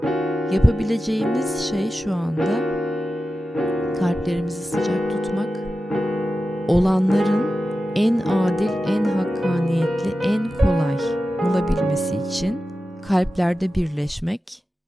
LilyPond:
<<
  \new Staff \with { instrumentName = "Grand piano" } { \time 6/8 \key aes \dorian \tempo 4. = 51 << { <ees des' f' ges'>4. <ees des' f' ges'>4. | <ees bes des' f' ges'>4. <ees bes des' f' ges'>4. | <ees aes ces' ges'>4. <ees aes ces' ges'>4. | <ees aes ces' ges' aes'>4. <ees aes ces' ges'>4. |
<ces' ces''>8 <bes bes'>8 <ces' ces''>8 <des' des''>8 <bes bes'>8 <aes aes'>8 | <des' des''>2~ <des' des''>8 r8 | } \\ { r2. | r2. | r2. | r2 <ges' ees''>16 <ees' ces''>16 <des' bes'>16 <bes ges'>16~ |
<bes ges'>16 r2 r8. | r2. | } >> }
  \new Staff \with { instrumentName = "Grand piano" } { \clef bass \time 6/8 \key aes \dorian r2. | r2. | r2. | r2. |
<des f>2. | <aes, ges>2. | }
>>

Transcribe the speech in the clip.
Yapabileceğimiz şey şu anda kalplerimizi sıcak tutmak, olanların en adil, en hakkaniyetli, en kolay olabilmesi için kalplerde birleşmek,